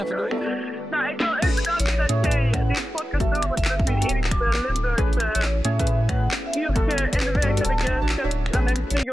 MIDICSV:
0, 0, Header, 1, 6, 480
1, 0, Start_track
1, 0, Key_signature, 3, "major"
1, 0, Tempo, 444444
1, 1537, Time_signature, 4, 2, 24, 8
1, 9753, End_track
2, 0, Start_track
2, 0, Title_t, "Vibraphone"
2, 0, Program_c, 0, 11
2, 18, Note_on_c, 0, 71, 85
2, 224, Note_off_c, 0, 71, 0
2, 339, Note_on_c, 0, 74, 84
2, 561, Note_off_c, 0, 74, 0
2, 1938, Note_on_c, 0, 73, 91
2, 2144, Note_off_c, 0, 73, 0
2, 2258, Note_on_c, 0, 76, 89
2, 2360, Note_off_c, 0, 76, 0
2, 2417, Note_on_c, 0, 76, 75
2, 2468, Note_off_c, 0, 76, 0
2, 2736, Note_on_c, 0, 78, 90
2, 2960, Note_off_c, 0, 78, 0
2, 3458, Note_on_c, 0, 76, 92
2, 3560, Note_off_c, 0, 76, 0
2, 3618, Note_on_c, 0, 76, 74
2, 3669, Note_off_c, 0, 76, 0
2, 3858, Note_on_c, 0, 76, 89
2, 4161, Note_off_c, 0, 76, 0
2, 4178, Note_on_c, 0, 79, 93
2, 4400, Note_off_c, 0, 79, 0
2, 4657, Note_on_c, 0, 86, 94
2, 5137, Note_off_c, 0, 86, 0
2, 5779, Note_on_c, 0, 73, 92
2, 5984, Note_off_c, 0, 73, 0
2, 6101, Note_on_c, 0, 76, 91
2, 6202, Note_off_c, 0, 76, 0
2, 6259, Note_on_c, 0, 76, 80
2, 6309, Note_off_c, 0, 76, 0
2, 6578, Note_on_c, 0, 78, 91
2, 6801, Note_off_c, 0, 78, 0
2, 6977, Note_on_c, 0, 76, 91
2, 7183, Note_off_c, 0, 76, 0
2, 7697, Note_on_c, 0, 71, 90
2, 7903, Note_off_c, 0, 71, 0
2, 8017, Note_on_c, 0, 74, 90
2, 8240, Note_off_c, 0, 74, 0
2, 8257, Note_on_c, 0, 81, 93
2, 8737, Note_off_c, 0, 81, 0
2, 9618, Note_on_c, 0, 73, 90
2, 9753, Note_off_c, 0, 73, 0
2, 9753, End_track
3, 0, Start_track
3, 0, Title_t, "Ambient pad"
3, 0, Program_c, 1, 92
3, 0, Note_on_c, 1, 55, 75
3, 0, Note_on_c, 1, 66, 72
3, 0, Note_on_c, 1, 69, 69
3, 0, Note_on_c, 1, 71, 69
3, 0, Note_on_c, 1, 74, 83
3, 567, Note_off_c, 1, 55, 0
3, 567, Note_off_c, 1, 71, 0
3, 567, Note_off_c, 1, 74, 0
3, 576, Note_on_c, 1, 73, 68
3, 577, Note_on_c, 1, 50, 74
3, 577, Note_on_c, 1, 76, 81
3, 1517, Note_off_c, 1, 66, 0
3, 1518, Note_off_c, 1, 69, 0
3, 1522, Note_off_c, 1, 73, 0
3, 1527, Note_off_c, 1, 50, 0
3, 1527, Note_off_c, 1, 76, 0
3, 1535, Note_on_c, 1, 73, 87
3, 1536, Note_on_c, 1, 64, 83
3, 1536, Note_on_c, 1, 68, 74
3, 1536, Note_on_c, 1, 71, 77
3, 3437, Note_off_c, 1, 64, 0
3, 3437, Note_off_c, 1, 73, 0
3, 3438, Note_off_c, 1, 68, 0
3, 3458, Note_on_c, 1, 62, 75
3, 3458, Note_on_c, 1, 66, 71
3, 3459, Note_on_c, 1, 69, 69
3, 4388, Note_off_c, 1, 71, 0
3, 4406, Note_off_c, 1, 69, 0
3, 4408, Note_off_c, 1, 62, 0
3, 4408, Note_off_c, 1, 66, 0
3, 4419, Note_on_c, 1, 69, 86
3, 4420, Note_on_c, 1, 61, 80
3, 4420, Note_on_c, 1, 64, 74
3, 4420, Note_on_c, 1, 66, 68
3, 5368, Note_off_c, 1, 69, 0
3, 5369, Note_off_c, 1, 66, 0
3, 5375, Note_on_c, 1, 59, 82
3, 5376, Note_on_c, 1, 68, 91
3, 7270, Note_off_c, 1, 61, 0
3, 7270, Note_off_c, 1, 64, 0
3, 7277, Note_off_c, 1, 68, 0
3, 7296, Note_on_c, 1, 62, 73
3, 7296, Note_on_c, 1, 66, 77
3, 7296, Note_on_c, 1, 69, 90
3, 8227, Note_off_c, 1, 59, 0
3, 8247, Note_off_c, 1, 62, 0
3, 8255, Note_on_c, 1, 61, 80
3, 8255, Note_on_c, 1, 64, 72
3, 9198, Note_off_c, 1, 66, 0
3, 9198, Note_off_c, 1, 69, 0
3, 9218, Note_on_c, 1, 59, 80
3, 9218, Note_on_c, 1, 68, 89
3, 9753, Note_off_c, 1, 59, 0
3, 9753, Note_off_c, 1, 61, 0
3, 9753, Note_off_c, 1, 64, 0
3, 9753, Note_off_c, 1, 68, 0
3, 9753, End_track
4, 0, Start_track
4, 0, Title_t, "Synth stab"
4, 0, Program_c, 2, 62
4, 335, Note_on_c, 2, 55, 81
4, 335, Note_on_c, 2, 59, 75
4, 335, Note_on_c, 2, 66, 75
4, 335, Note_on_c, 2, 69, 92
4, 472, Note_off_c, 2, 69, 0
4, 473, Note_off_c, 2, 55, 0
4, 473, Note_off_c, 2, 59, 0
4, 473, Note_off_c, 2, 66, 0
4, 496, Note_on_c, 2, 55, 73
4, 496, Note_on_c, 2, 59, 68
4, 496, Note_on_c, 2, 66, 67
4, 496, Note_on_c, 2, 69, 82
4, 567, Note_off_c, 2, 55, 0
4, 567, Note_off_c, 2, 59, 0
4, 567, Note_off_c, 2, 66, 0
4, 567, Note_off_c, 2, 69, 0
4, 1536, Note_on_c, 2, 61, 91
4, 1537, Note_on_c, 2, 57, 99
4, 1537, Note_on_c, 2, 68, 92
4, 1537, Note_on_c, 2, 71, 107
4, 1691, Note_off_c, 2, 57, 0
4, 1691, Note_off_c, 2, 61, 0
4, 1691, Note_off_c, 2, 68, 0
4, 1691, Note_off_c, 2, 71, 0
4, 2258, Note_on_c, 2, 57, 93
4, 2258, Note_on_c, 2, 61, 85
4, 2258, Note_on_c, 2, 68, 88
4, 2258, Note_on_c, 2, 73, 104
4, 2394, Note_off_c, 2, 57, 0
4, 2394, Note_off_c, 2, 61, 0
4, 2394, Note_off_c, 2, 68, 0
4, 2394, Note_off_c, 2, 73, 0
4, 2418, Note_on_c, 2, 57, 103
4, 2418, Note_on_c, 2, 61, 93
4, 2419, Note_on_c, 2, 68, 91
4, 2419, Note_on_c, 2, 71, 111
4, 2494, Note_off_c, 2, 57, 0
4, 2494, Note_off_c, 2, 61, 0
4, 2494, Note_off_c, 2, 68, 0
4, 2494, Note_off_c, 2, 71, 0
4, 2737, Note_on_c, 2, 57, 80
4, 2737, Note_on_c, 2, 61, 75
4, 2737, Note_on_c, 2, 68, 73
4, 2737, Note_on_c, 2, 71, 90
4, 2891, Note_off_c, 2, 57, 0
4, 2891, Note_off_c, 2, 61, 0
4, 2891, Note_off_c, 2, 68, 0
4, 2891, Note_off_c, 2, 71, 0
4, 3457, Note_on_c, 2, 59, 92
4, 3457, Note_on_c, 2, 66, 92
4, 3457, Note_on_c, 2, 69, 111
4, 3458, Note_on_c, 2, 55, 99
4, 3660, Note_off_c, 2, 55, 0
4, 3660, Note_off_c, 2, 59, 0
4, 3660, Note_off_c, 2, 66, 0
4, 3660, Note_off_c, 2, 69, 0
4, 4177, Note_on_c, 2, 59, 78
4, 4177, Note_on_c, 2, 66, 76
4, 4177, Note_on_c, 2, 69, 93
4, 4178, Note_on_c, 2, 55, 85
4, 4313, Note_off_c, 2, 66, 0
4, 4314, Note_off_c, 2, 55, 0
4, 4314, Note_off_c, 2, 59, 0
4, 4314, Note_off_c, 2, 69, 0
4, 4338, Note_on_c, 2, 55, 75
4, 4338, Note_on_c, 2, 59, 72
4, 4338, Note_on_c, 2, 66, 72
4, 4338, Note_on_c, 2, 69, 84
4, 4408, Note_off_c, 2, 55, 0
4, 4408, Note_off_c, 2, 59, 0
4, 4408, Note_off_c, 2, 66, 0
4, 4408, Note_off_c, 2, 69, 0
4, 5377, Note_on_c, 2, 57, 99
4, 5377, Note_on_c, 2, 61, 93
4, 5377, Note_on_c, 2, 68, 92
4, 5377, Note_on_c, 2, 71, 110
4, 5531, Note_off_c, 2, 57, 0
4, 5531, Note_off_c, 2, 61, 0
4, 5531, Note_off_c, 2, 68, 0
4, 5531, Note_off_c, 2, 71, 0
4, 6097, Note_on_c, 2, 57, 95
4, 6097, Note_on_c, 2, 61, 86
4, 6097, Note_on_c, 2, 68, 88
4, 6097, Note_on_c, 2, 73, 104
4, 6233, Note_off_c, 2, 57, 0
4, 6233, Note_off_c, 2, 61, 0
4, 6233, Note_off_c, 2, 68, 0
4, 6233, Note_off_c, 2, 73, 0
4, 6257, Note_on_c, 2, 57, 103
4, 6257, Note_on_c, 2, 61, 91
4, 6257, Note_on_c, 2, 68, 91
4, 6257, Note_on_c, 2, 71, 109
4, 6333, Note_off_c, 2, 57, 0
4, 6334, Note_off_c, 2, 61, 0
4, 6334, Note_off_c, 2, 68, 0
4, 6334, Note_off_c, 2, 71, 0
4, 6577, Note_on_c, 2, 57, 82
4, 6577, Note_on_c, 2, 61, 73
4, 6577, Note_on_c, 2, 68, 72
4, 6577, Note_on_c, 2, 71, 90
4, 6731, Note_off_c, 2, 57, 0
4, 6731, Note_off_c, 2, 61, 0
4, 6731, Note_off_c, 2, 68, 0
4, 6731, Note_off_c, 2, 71, 0
4, 7296, Note_on_c, 2, 59, 92
4, 7296, Note_on_c, 2, 69, 110
4, 7297, Note_on_c, 2, 55, 98
4, 7297, Note_on_c, 2, 66, 92
4, 7500, Note_off_c, 2, 55, 0
4, 7500, Note_off_c, 2, 59, 0
4, 7500, Note_off_c, 2, 66, 0
4, 7500, Note_off_c, 2, 69, 0
4, 8017, Note_on_c, 2, 55, 84
4, 8017, Note_on_c, 2, 59, 78
4, 8017, Note_on_c, 2, 66, 79
4, 8017, Note_on_c, 2, 69, 96
4, 8153, Note_off_c, 2, 55, 0
4, 8153, Note_off_c, 2, 59, 0
4, 8153, Note_off_c, 2, 66, 0
4, 8153, Note_off_c, 2, 69, 0
4, 8177, Note_on_c, 2, 55, 77
4, 8177, Note_on_c, 2, 59, 71
4, 8177, Note_on_c, 2, 66, 71
4, 8177, Note_on_c, 2, 69, 86
4, 8247, Note_off_c, 2, 55, 0
4, 8247, Note_off_c, 2, 59, 0
4, 8247, Note_off_c, 2, 66, 0
4, 8247, Note_off_c, 2, 69, 0
4, 8497, Note_on_c, 2, 62, 81
4, 8497, Note_on_c, 2, 66, 77
4, 8497, Note_on_c, 2, 73, 77
4, 8497, Note_on_c, 2, 76, 91
4, 8633, Note_off_c, 2, 62, 0
4, 8633, Note_off_c, 2, 66, 0
4, 8633, Note_off_c, 2, 73, 0
4, 8633, Note_off_c, 2, 76, 0
4, 8657, Note_on_c, 2, 62, 83
4, 8657, Note_on_c, 2, 66, 74
4, 8657, Note_on_c, 2, 73, 73
4, 8657, Note_on_c, 2, 81, 88
4, 8734, Note_off_c, 2, 62, 0
4, 8734, Note_off_c, 2, 66, 0
4, 8734, Note_off_c, 2, 73, 0
4, 8734, Note_off_c, 2, 81, 0
4, 8896, Note_on_c, 2, 66, 70
4, 8897, Note_on_c, 2, 62, 76
4, 8897, Note_on_c, 2, 73, 68
4, 8897, Note_on_c, 2, 76, 84
4, 8973, Note_off_c, 2, 62, 0
4, 8973, Note_off_c, 2, 66, 0
4, 8974, Note_off_c, 2, 73, 0
4, 8974, Note_off_c, 2, 76, 0
4, 9216, Note_on_c, 2, 61, 92
4, 9217, Note_on_c, 2, 57, 103
4, 9217, Note_on_c, 2, 68, 95
4, 9217, Note_on_c, 2, 71, 112
4, 9371, Note_off_c, 2, 57, 0
4, 9371, Note_off_c, 2, 61, 0
4, 9371, Note_off_c, 2, 68, 0
4, 9371, Note_off_c, 2, 71, 0
4, 9753, End_track
5, 0, Start_track
5, 0, Title_t, "Sub bass"
5, 0, Program_c, 3, 38
5, 1936, Note_on_c, 3, 33, 101
5, 2223, Note_off_c, 3, 33, 0
5, 2257, Note_on_c, 3, 45, 89
5, 2943, Note_off_c, 3, 45, 0
5, 3377, Note_on_c, 3, 31, 91
5, 3789, Note_off_c, 3, 31, 0
5, 3858, Note_on_c, 3, 31, 100
5, 4144, Note_off_c, 3, 31, 0
5, 4176, Note_on_c, 3, 43, 91
5, 4375, Note_off_c, 3, 43, 0
5, 4416, Note_on_c, 3, 26, 97
5, 4749, Note_off_c, 3, 26, 0
5, 4816, Note_on_c, 3, 33, 101
5, 4972, Note_off_c, 3, 33, 0
5, 5057, Note_on_c, 3, 26, 87
5, 5343, Note_off_c, 3, 26, 0
5, 5378, Note_on_c, 3, 33, 84
5, 5710, Note_off_c, 3, 33, 0
5, 5777, Note_on_c, 3, 33, 102
5, 6063, Note_off_c, 3, 33, 0
5, 6095, Note_on_c, 3, 45, 91
5, 6782, Note_off_c, 3, 45, 0
5, 7218, Note_on_c, 3, 31, 91
5, 7630, Note_off_c, 3, 31, 0
5, 7697, Note_on_c, 3, 31, 99
5, 7983, Note_off_c, 3, 31, 0
5, 8016, Note_on_c, 3, 43, 92
5, 8214, Note_off_c, 3, 43, 0
5, 8257, Note_on_c, 3, 26, 98
5, 8589, Note_off_c, 3, 26, 0
5, 8656, Note_on_c, 3, 33, 97
5, 8812, Note_off_c, 3, 33, 0
5, 8897, Note_on_c, 3, 26, 89
5, 9183, Note_off_c, 3, 26, 0
5, 9217, Note_on_c, 3, 33, 85
5, 9549, Note_off_c, 3, 33, 0
5, 9616, Note_on_c, 3, 33, 102
5, 9753, Note_off_c, 3, 33, 0
5, 9753, End_track
6, 0, Start_track
6, 0, Title_t, "Drums"
6, 338, Note_on_c, 9, 26, 54
6, 446, Note_off_c, 9, 26, 0
6, 1298, Note_on_c, 9, 38, 90
6, 1406, Note_off_c, 9, 38, 0
6, 1537, Note_on_c, 9, 36, 123
6, 1538, Note_on_c, 9, 42, 66
6, 1538, Note_on_c, 9, 49, 108
6, 1645, Note_off_c, 9, 36, 0
6, 1646, Note_off_c, 9, 42, 0
6, 1646, Note_off_c, 9, 49, 0
6, 1698, Note_on_c, 9, 42, 38
6, 1779, Note_off_c, 9, 42, 0
6, 1779, Note_on_c, 9, 26, 33
6, 1779, Note_on_c, 9, 42, 112
6, 1887, Note_off_c, 9, 26, 0
6, 1887, Note_off_c, 9, 42, 0
6, 1939, Note_on_c, 9, 42, 66
6, 2019, Note_on_c, 9, 39, 120
6, 2047, Note_off_c, 9, 42, 0
6, 2127, Note_off_c, 9, 39, 0
6, 2259, Note_on_c, 9, 42, 113
6, 2367, Note_off_c, 9, 42, 0
6, 2418, Note_on_c, 9, 36, 105
6, 2419, Note_on_c, 9, 42, 64
6, 2499, Note_off_c, 9, 42, 0
6, 2499, Note_on_c, 9, 42, 66
6, 2526, Note_off_c, 9, 36, 0
6, 2607, Note_off_c, 9, 42, 0
6, 2738, Note_on_c, 9, 36, 105
6, 2739, Note_on_c, 9, 26, 74
6, 2739, Note_on_c, 9, 42, 113
6, 2846, Note_off_c, 9, 36, 0
6, 2847, Note_off_c, 9, 26, 0
6, 2847, Note_off_c, 9, 42, 0
6, 2979, Note_on_c, 9, 39, 119
6, 3087, Note_off_c, 9, 39, 0
6, 3218, Note_on_c, 9, 42, 110
6, 3326, Note_off_c, 9, 42, 0
6, 3458, Note_on_c, 9, 36, 125
6, 3459, Note_on_c, 9, 42, 65
6, 3566, Note_off_c, 9, 36, 0
6, 3567, Note_off_c, 9, 42, 0
6, 3619, Note_on_c, 9, 42, 36
6, 3699, Note_off_c, 9, 42, 0
6, 3699, Note_on_c, 9, 26, 35
6, 3699, Note_on_c, 9, 42, 113
6, 3807, Note_off_c, 9, 26, 0
6, 3807, Note_off_c, 9, 42, 0
6, 3858, Note_on_c, 9, 36, 66
6, 3860, Note_on_c, 9, 42, 64
6, 3939, Note_on_c, 9, 39, 126
6, 3966, Note_off_c, 9, 36, 0
6, 3968, Note_off_c, 9, 42, 0
6, 4047, Note_off_c, 9, 39, 0
6, 4098, Note_on_c, 9, 36, 112
6, 4179, Note_on_c, 9, 42, 111
6, 4206, Note_off_c, 9, 36, 0
6, 4287, Note_off_c, 9, 42, 0
6, 4340, Note_on_c, 9, 42, 65
6, 4419, Note_off_c, 9, 42, 0
6, 4419, Note_on_c, 9, 42, 65
6, 4527, Note_off_c, 9, 42, 0
6, 4580, Note_on_c, 9, 39, 64
6, 4658, Note_on_c, 9, 36, 107
6, 4659, Note_on_c, 9, 26, 72
6, 4659, Note_on_c, 9, 42, 110
6, 4688, Note_off_c, 9, 39, 0
6, 4766, Note_off_c, 9, 36, 0
6, 4767, Note_off_c, 9, 26, 0
6, 4767, Note_off_c, 9, 42, 0
6, 4898, Note_on_c, 9, 39, 126
6, 5006, Note_off_c, 9, 39, 0
6, 5138, Note_on_c, 9, 42, 107
6, 5246, Note_off_c, 9, 42, 0
6, 5378, Note_on_c, 9, 36, 127
6, 5379, Note_on_c, 9, 42, 66
6, 5486, Note_off_c, 9, 36, 0
6, 5487, Note_off_c, 9, 42, 0
6, 5538, Note_on_c, 9, 42, 35
6, 5618, Note_off_c, 9, 42, 0
6, 5618, Note_on_c, 9, 26, 34
6, 5618, Note_on_c, 9, 42, 106
6, 5726, Note_off_c, 9, 26, 0
6, 5726, Note_off_c, 9, 42, 0
6, 5778, Note_on_c, 9, 42, 64
6, 5857, Note_on_c, 9, 39, 127
6, 5886, Note_off_c, 9, 42, 0
6, 5965, Note_off_c, 9, 39, 0
6, 6097, Note_on_c, 9, 42, 106
6, 6205, Note_off_c, 9, 42, 0
6, 6258, Note_on_c, 9, 36, 109
6, 6258, Note_on_c, 9, 42, 65
6, 6338, Note_off_c, 9, 42, 0
6, 6338, Note_on_c, 9, 42, 64
6, 6366, Note_off_c, 9, 36, 0
6, 6446, Note_off_c, 9, 42, 0
6, 6577, Note_on_c, 9, 36, 111
6, 6578, Note_on_c, 9, 26, 70
6, 6578, Note_on_c, 9, 42, 105
6, 6685, Note_off_c, 9, 36, 0
6, 6686, Note_off_c, 9, 26, 0
6, 6686, Note_off_c, 9, 42, 0
6, 6818, Note_on_c, 9, 39, 125
6, 6926, Note_off_c, 9, 39, 0
6, 7057, Note_on_c, 9, 42, 106
6, 7165, Note_off_c, 9, 42, 0
6, 7297, Note_on_c, 9, 36, 126
6, 7298, Note_on_c, 9, 42, 65
6, 7405, Note_off_c, 9, 36, 0
6, 7406, Note_off_c, 9, 42, 0
6, 7459, Note_on_c, 9, 42, 36
6, 7538, Note_off_c, 9, 42, 0
6, 7538, Note_on_c, 9, 26, 32
6, 7538, Note_on_c, 9, 42, 106
6, 7646, Note_off_c, 9, 26, 0
6, 7646, Note_off_c, 9, 42, 0
6, 7698, Note_on_c, 9, 36, 65
6, 7698, Note_on_c, 9, 42, 64
6, 7778, Note_on_c, 9, 39, 123
6, 7806, Note_off_c, 9, 36, 0
6, 7806, Note_off_c, 9, 42, 0
6, 7886, Note_off_c, 9, 39, 0
6, 7938, Note_on_c, 9, 36, 106
6, 8017, Note_on_c, 9, 42, 103
6, 8046, Note_off_c, 9, 36, 0
6, 8125, Note_off_c, 9, 42, 0
6, 8177, Note_on_c, 9, 42, 65
6, 8257, Note_off_c, 9, 42, 0
6, 8257, Note_on_c, 9, 42, 67
6, 8365, Note_off_c, 9, 42, 0
6, 8418, Note_on_c, 9, 39, 64
6, 8497, Note_on_c, 9, 26, 68
6, 8497, Note_on_c, 9, 36, 110
6, 8497, Note_on_c, 9, 42, 101
6, 8526, Note_off_c, 9, 39, 0
6, 8605, Note_off_c, 9, 26, 0
6, 8605, Note_off_c, 9, 36, 0
6, 8605, Note_off_c, 9, 42, 0
6, 8737, Note_on_c, 9, 39, 121
6, 8845, Note_off_c, 9, 39, 0
6, 8977, Note_on_c, 9, 42, 102
6, 9085, Note_off_c, 9, 42, 0
6, 9138, Note_on_c, 9, 26, 54
6, 9217, Note_on_c, 9, 36, 123
6, 9217, Note_on_c, 9, 42, 69
6, 9246, Note_off_c, 9, 26, 0
6, 9325, Note_off_c, 9, 36, 0
6, 9325, Note_off_c, 9, 42, 0
6, 9378, Note_on_c, 9, 42, 38
6, 9457, Note_off_c, 9, 42, 0
6, 9457, Note_on_c, 9, 26, 32
6, 9457, Note_on_c, 9, 42, 109
6, 9565, Note_off_c, 9, 26, 0
6, 9565, Note_off_c, 9, 42, 0
6, 9617, Note_on_c, 9, 42, 67
6, 9697, Note_on_c, 9, 39, 120
6, 9725, Note_off_c, 9, 42, 0
6, 9753, Note_off_c, 9, 39, 0
6, 9753, End_track
0, 0, End_of_file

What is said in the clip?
even door? Nou, ik wil echt bedanken dat jij deze podcast doet. Want het is mijn enigste Limburgse uurtje in de week dat ik eh, schets. En dan kreeg ik